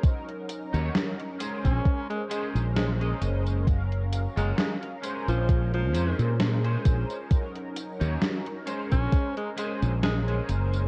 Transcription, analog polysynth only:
X:1
M:4/4
L:1/8
Q:"Swing 16ths" 1/4=66
K:Bbm
V:1 name="Analog polysynth"
[G,DEB]3 [A,DBc]4- [A,DBc] | [G,DBf]3 [A,DBc]4- [A,DBc] | [G,DEB]3 [A,DBc]4- [A,DBc] |]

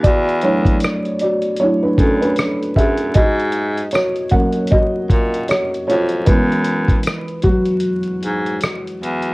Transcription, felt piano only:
X:1
M:4/4
L:1/16
Q:"Swing 16ths" 1/4=77
K:G#phr
V:1 name="Felt piano"
[F=d]2 [Ec]4 [Fd]2 [Ec] [=DB] [CA] [DB]3 [Ge]2 | [Fd]4 [Fc]2 [^Af]2 [Fd]4 [Fc]2 [^Ec]2 | [EB]4 z2 [F,F]8 z2 |]
V:2 name="Felt piano"
z2 [F,A,=D]6 [F,A,D]2 z6 | z6 [F,^A,C]6 z4 | [E,G,B,]16 |]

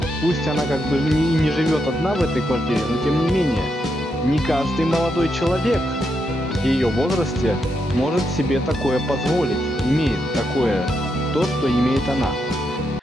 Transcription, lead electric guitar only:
X:1
M:4/4
L:1/8
Q:1/4=111
K:Dmix
V:1 name="Lead electric guitar"
a2 f2 f4 | e2 d2 B B2 z | c2 e2 e4 | f2 z6 |
a2 f2 f4 | e2 d2 B B2 z |]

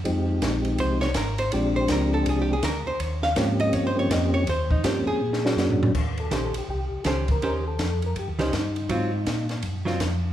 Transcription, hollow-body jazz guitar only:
X:1
M:4/4
L:1/16
Q:"Swing" 1/4=163
K:Ebmix
V:1 name="Hollow-body jazz guitar"
z8 c2 d2 B2 c2 | =d2 c2 B2 =A2 (3_A2 G2 A2 B2 c2 | d2 f2 z2 e2 (3d2 c2 d2 e2 d2 | c2 E2 G2 A8- A z |
z4 [E,DGc]2 z6 [E,DGc]2 z2 | [E,DGc]2 z8 [E,DGc]2 z4 | [_G,CF]2 z8 [G,CF]2 z4 |]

